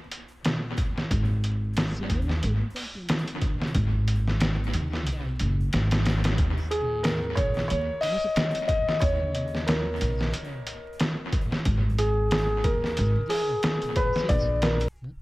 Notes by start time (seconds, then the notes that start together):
0.12 closed hi-hat
0.45 snare, closed hi-hat
0.78 kick, closed hi-hat
0.98 snare
1.11 G#1, kick, closed hi-hat
1.44 closed hi-hat
1.77 snare, closed hi-hat
2.10 D#2, kick, closed hi-hat
2.29 snare
2.43 G#1, closed hi-hat
2.76 open hi-hat
3.09 snare, closed hi-hat
3.28 closed hi-hat
3.42 kick, closed hi-hat
3.62 snare
3.75 G#1, kick, closed hi-hat
4.08 closed hi-hat
4.28 snare
4.40 snare, closed hi-hat
4.73 D#2, closed hi-hat
4.93 snare
5.07 B1, closed hi-hat
5.39 F#1, closed hi-hat
5.73 G#1, snare, closed hi-hat
5.91 snare, closed hi-hat
6.05 snare, closed hi-hat
6.24 snare, closed hi-hat
6.38 D#2, kick, closed hi-hat
6.71 G#4, closed hi-hat
7.03 A#4, snare, closed hi-hat
7.35 A#1 C#5, kick, closed hi-hat
7.57 snare
7.68 D#2 C#5, closed hi-hat
8.01 D#5, open hi-hat
8.36 snare, closed hi-hat
8.55 closed hi-hat
8.68 D#5, kick, closed hi-hat
8.89 snare
9.00 D#2 C#5, kick, closed hi-hat
9.35 closed hi-hat
9.55 snare
9.66 A#4, snare, closed hi-hat
10.01 A#1, closed hi-hat
10.21 snare
10.34 closed hi-hat
10.67 closed hi-hat
11.00 snare, closed hi-hat
11.32 kick, closed hi-hat
11.52 snare
11.65 G#1, kick, closed hi-hat
11.98 G#4, closed hi-hat
12.31 G#4, snare, closed hi-hat
12.64 D#2 A#4, kick, closed hi-hat
12.84 snare
12.97 G#1, closed hi-hat
13.29 G#4, open hi-hat
13.63 snare, closed hi-hat
13.82 closed hi-hat
13.96 B4, kick, closed hi-hat
14.16 snare
14.29 A#1 D5, kick, closed hi-hat
14.62 A#4, snare, closed hi-hat
14.81 closed hi-hat